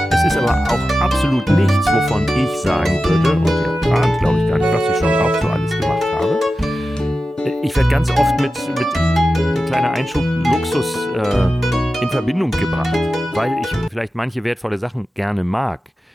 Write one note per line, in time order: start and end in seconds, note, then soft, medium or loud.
0.00 0.22 D4 medium
0.00 0.22 G4 medium
0.00 0.23 B4 medium
0.10 0.28 E2 medium
0.10 0.29 G5 loud
0.29 0.47 D2 medium
0.29 0.63 D4 medium
0.29 0.63 G4 soft
0.29 0.63 B4 medium
0.29 0.47 G5 medium
0.47 0.67 C#2 medium
0.47 0.64 F#5 loud
0.65 0.89 E5 loud
0.65 0.69 F#5 medium
0.70 1.21 C2 medium
0.70 1.09 C3 medium
0.89 1.09 D5 loud
1.11 1.42 C4 medium
1.11 1.43 D4 soft
1.11 1.43 E4 medium
1.11 1.46 C5 loud
1.47 1.73 G2 loud
1.47 1.79 C4 medium
1.47 1.80 D4 soft
1.47 1.80 E4 medium
1.47 1.68 B4 medium
1.68 1.86 D5 medium
1.85 2.37 D2 loud
1.85 2.25 D3 medium
1.85 2.05 F#5 loud
2.08 2.25 E5 medium
2.27 2.58 A3 soft
2.27 2.58 D4 soft
2.27 2.59 F#4 medium
2.27 2.63 D5 loud
2.64 2.90 D2 medium
2.64 2.97 A3 medium
2.64 2.97 D4 soft
2.64 2.98 F#4 medium
2.64 2.84 C#5 medium
2.85 3.03 E5 loud
3.04 3.55 E2 medium
3.04 3.43 E3 medium
3.04 3.22 D5 loud
3.25 3.30 C#5 loud
3.45 3.75 D4 medium
3.45 3.76 E4 medium
3.45 3.75 G#4 medium
3.45 3.82 B4 loud
3.82 4.08 B1 medium
3.82 4.15 D4 medium
3.82 4.16 E4 medium
3.82 3.96 G#4 medium
3.82 4.16 G#4 medium
3.96 4.02 B4 medium
4.03 4.97 A4 medium
4.21 4.72 A1 medium
4.25 4.62 A3 medium
4.61 4.98 F#4 loud
4.61 4.94 A4 medium
4.61 4.94 B4 soft
4.61 4.94 C#5 medium
5.00 5.26 E2 medium
5.00 5.38 E4 loud
5.00 5.33 A4 medium
5.00 5.33 B4 soft
5.00 5.34 C#5 medium
5.34 5.41 B4 medium
5.41 5.92 A1 medium
5.41 5.80 A3 medium
5.41 5.69 A4 medium
5.71 5.80 F#4 medium
5.82 6.12 E4 medium
5.82 6.01 G#4 medium
5.82 6.13 A4 soft
5.82 6.13 C#5 medium
6.01 6.19 A4 medium
6.19 6.51 E4 medium
6.19 6.51 A4 soft
6.19 6.39 A4 medium
6.19 6.52 C#5 medium
6.41 6.46 C#5 medium
6.59 7.10 D2 loud
6.59 6.98 D3 medium
6.59 7.35 D5 medium
6.99 7.30 D4 soft
6.99 7.31 F#4 soft
6.99 7.30 A4 medium
7.38 7.69 D4 soft
7.38 7.70 F#4 soft
7.38 7.69 A4 soft
7.75 8.27 B1 loud
7.75 8.03 B4 medium
7.80 8.16 B2 medium
8.08 8.16 F#4 medium
8.16 8.49 B3 soft
8.16 8.49 C#4 soft
8.16 8.49 D4 medium
8.16 8.34 G#4 loud
8.38 8.43 A4 medium
8.55 8.89 B3 soft
8.55 8.89 C#4 soft
8.55 8.89 D4 soft
8.55 8.74 B4 medium
8.76 8.94 D5 medium
8.95 9.47 E2 loud
8.95 9.34 E3 medium
8.95 9.15 E5 loud
9.16 9.36 G#4 medium
9.35 9.68 C#4 medium
9.35 9.68 E4 soft
9.35 9.69 G#4 medium
9.35 9.55 B4 medium
9.56 9.74 A4 medium
9.73 10.07 C#4 soft
9.73 10.07 E4 soft
9.73 9.95 G#4 medium
9.77 10.08 G#4 soft
9.96 10.14 A4 medium
10.14 10.67 E2 medium
10.14 10.54 E3 medium
10.14 10.42 B4 medium
10.45 10.54 G#4 medium
10.53 10.87 B3 medium
10.53 10.87 E4 soft
10.53 10.71 A4 medium
10.53 10.87 A4 medium
10.72 10.91 B4 medium
10.94 11.26 B3 soft
10.94 11.27 E4 soft
10.94 11.27 A4 soft
10.94 11.12 B4 medium
11.24 11.32 E5 medium
11.31 11.84 B1 medium
11.31 11.73 B2 medium
11.31 11.62 D#5 medium
11.62 11.71 B4 medium
11.72 12.05 B3 soft
11.72 12.05 D#4 soft
11.72 12.05 F#4 medium
11.72 11.91 C#5 medium
11.94 12.11 D#5 medium
12.11 12.43 B3 medium
12.11 12.44 D#4 soft
12.11 12.44 F#4 medium
12.11 12.18 D#5 medium
12.52 13.04 E2 medium
12.52 12.91 E3 medium
12.52 12.83 B4 loud
12.85 12.93 F#4 medium
12.92 13.24 D4 soft
12.92 13.24 E4 soft
12.92 13.25 G#4 medium
12.92 13.14 G#4 medium
13.13 13.31 B4 medium
13.32 13.64 D4 soft
13.32 13.64 E4 soft
13.32 13.65 G#4 medium
13.32 13.61 G#4 medium
13.64 13.72 B4 medium
13.71 13.88 A1 medium
13.71 13.88 A3 medium
13.71 13.80 A4 medium
13.83 13.87 A4 soft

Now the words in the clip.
Es ist aber auch absolut nichts, wovon ich sagen würde, und ihr ahnt, glaube ich, gar nicht, was ich schon auch so alles gemacht habe. Ich werde ganz oft mit, mit äh, ein kleiner Einschub Luxus äh, in Verbindung gebracht, weil ich vielleicht manche wertvolle Sachen gerne mag.